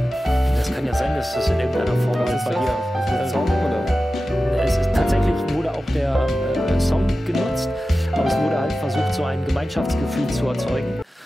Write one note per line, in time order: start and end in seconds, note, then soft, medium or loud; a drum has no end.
0.11 0.25 E5 medium
0.11 muted upright bass stroke soft
0.11 ride soft
0.25 0.65 C2 medium
0.25 1.03 A4 medium
0.25 0.93 D5 medium
0.25 0.94 F#5 medium
0.25 kick soft
0.25 ride medium
0.66 0.90 C#2 medium
0.66 kick soft
0.66 hi-hat pedal medium
0.66 ride medium
0.92 1.70 D5 medium
0.92 1.32 E5 medium
0.92 1.30 G5 medium
0.92 muted upright bass stroke soft
0.92 kick medium
0.92 crash medium
1.06 1.45 D2 medium
1.33 1.84 G4 medium
1.33 1.84 A4 medium
1.33 1.71 E5 loud
1.46 1.86 E2 medium
1.46 kick soft
1.46 hi-hat pedal medium
1.46 ride medium
1.73 2.25 G3 medium
1.73 2.25 A3 medium
1.73 2.25 D#4 medium
1.73 2.26 F#4 medium
1.73 2.11 B4 medium
1.73 ride soft
1.87 2.26 B2 medium
1.87 kick soft
1.87 ride medium
2.15 2.29 D#5 medium
2.26 2.66 A2 medium
2.26 2.55 F#5 medium
2.26 kick soft
2.26 hi-hat pedal soft
2.26 ride medium
2.52 2.96 A5 loud
2.52 ride soft
2.56 3.32 C5 medium
2.56 3.32 D#5 medium
2.66 3.06 G2 medium
2.66 kick soft
2.66 ride medium
2.95 3.09 G5 medium
3.07 3.47 F#2 medium
3.07 3.33 F#5 medium
3.07 kick soft
3.07 hi-hat pedal medium
3.07 ride medium
3.33 3.86 F#3 medium
3.33 3.85 G3 medium
3.33 3.85 B3 medium
3.33 3.86 D4 medium
3.33 3.40 A5 medium
3.33 ride soft
3.47 3.87 E2 medium
3.47 3.89 B4 medium
3.47 3.88 D5 medium
3.47 3.85 G5 medium
3.47 kick soft
3.47 ride medium
3.85 4.27 D2 medium
3.85 3.89 E5 medium
3.85 kick soft
3.85 hi-hat pedal soft
3.85 ride medium
3.89 4.57 B4 medium
3.89 4.28 D5 medium
3.89 4.30 F#5 medium
4.13 snare medium
4.13 ride soft
4.27 4.67 B1 medium
4.27 5.06 F#4 medium
4.27 4.57 G4 medium
4.27 4.44 D5 medium
4.27 kick soft
4.27 ride medium
4.46 4.55 D5 medium
4.58 5.07 G4 medium
4.58 5.07 B4 medium
4.58 4.94 E5 loud
4.67 5.07 F#1 medium
4.67 kick soft
4.67 hi-hat pedal medium
4.67 ride medium
4.93 5.45 G3 medium
4.93 5.46 A#3 medium
4.93 5.46 D4 medium
4.93 5.46 F4 medium
4.93 kick medium
4.93 crash medium
4.97 5.73 A4 medium
4.97 5.73 A#4 medium
4.97 5.72 F5 loud
5.08 5.33 G1 loud
5.34 muted upright bass stroke soft
5.48 5.87 A1 medium
5.48 kick soft
5.48 hi-hat pedal medium
5.48 ride medium
5.74 ride soft
5.87 6.27 C2 medium
5.87 kick soft
5.87 snare soft
5.87 ride medium
6.15 6.55 E4 medium
6.15 6.67 G4 medium
6.15 6.52 C5 medium
6.15 kick medium
6.28 6.67 G1 medium
6.28 kick soft
6.28 hi-hat pedal medium
6.28 ride medium
6.54 7.06 G3 medium
6.54 7.07 A3 medium
6.54 7.07 C4 medium
6.54 7.07 E4 medium
6.54 7.33 A4 medium
6.54 7.06 D5 medium
6.54 ride soft
6.68 7.08 F1 loud
6.68 kick soft
6.68 ride medium
7.09 7.48 A1 medium
7.09 kick soft
7.09 hi-hat pedal soft
7.09 ride medium
7.34 7.85 E5 medium
7.34 snare medium
7.34 ride medium
7.38 8.13 A4 medium
7.38 8.13 C5 medium
7.49 7.73 C2 medium
7.75 muted upright bass stroke soft
7.89 8.28 E2 loud
7.89 kick soft
7.89 hi-hat pedal medium
7.89 ride medium
8.13 8.67 G3 medium
8.13 8.67 A3 medium
8.13 8.67 C4 medium
8.13 8.29 F5 loud
8.13 ride soft
8.17 8.68 E4 medium
8.26 8.68 A2 medium
8.26 8.86 G5 loud
8.26 kick soft
8.26 ride medium
8.31 8.96 C5 medium
8.31 9.06 E5 medium
8.69 9.08 G2 medium
8.69 kick soft
8.69 hi-hat pedal medium
8.69 ride medium
8.88 8.96 F5 medium
8.94 9.73 C5 medium
8.94 9.71 F#5 loud
8.94 snare soft
8.98 9.73 A4 medium
9.09 9.48 F#2 medium
9.09 kick soft
9.09 ride medium
9.49 9.74 E2 medium
9.49 kick soft
9.49 hi-hat pedal medium
9.49 ride medium
9.75 10.26 D2 medium
9.75 10.27 F#3 medium
9.75 10.27 A3 medium
9.75 10.27 B3 medium
9.75 10.27 E4 medium
9.75 muted upright bass stroke soft
9.89 10.28 D2 medium
9.89 kick soft
9.89 ride medium
10.16 snare soft
10.29 10.68 B1 medium
10.29 10.90 F#3 soft
10.29 10.90 A3 soft
10.29 10.91 B3 soft
10.29 10.91 E4 medium
10.29 kick soft
10.29 hi-hat pedal medium
10.29 ride medium
10.34 10.57 D5 medium
10.54 ride soft
10.58 10.70 C#5 medium
10.68 11.02 A1 medium
10.68 kick soft
10.68 ride medium
10.74 10.97 B4 medium
10.99 11.02 A4 medium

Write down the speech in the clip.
Ja. das kann ja sein, dass das in irgendeiner Form Was halt ist bei das? dir. Ist das ein äh, Song oder? Es ist tatsächlich wurde auch der äh, Song genutzt, aber es wurde halt versucht, so ein Gemeinschaftsgefühl zu erzeugen.